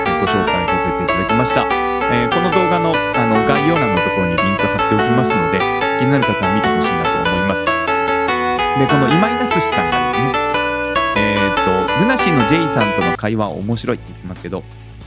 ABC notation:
X:1
M:4/4
L:1/16
Q:1/4=146
K:Amix
V:1 name="Clean electric guitar"
[_B,G]2 [A,F]2 [D_B]2 [CA]4 [Ec]2 [CA]2 [CA]2 | [B,G]3 [CA]3 [B,G]2 [DA]4 [DB]2 [CA]2 | [A,F]2 [B,G]2 [DA]2 [DB]4 [Ec]2 [DB]2 [CA]2 | [A,F]3 [CA]3 [B,G]2 [CA]4 [EB]2 [CA]2 |
[A,F]2 [B,G]2 [CA]2 [DB]4 [Ec]2 [CA]2 [CA]2 | [B,F]3 [B,^G]3 [A,F]2 [B,G]4 [EA]2 [B,G]2 | [B,F]2 [B,G]2 [DA]2 [DB]4 [Ec]2 [DB]2 [DB]2 | [CA]3 [DB]3 [B,G]2 [CA]4 [EB]2 [B,G]2 |]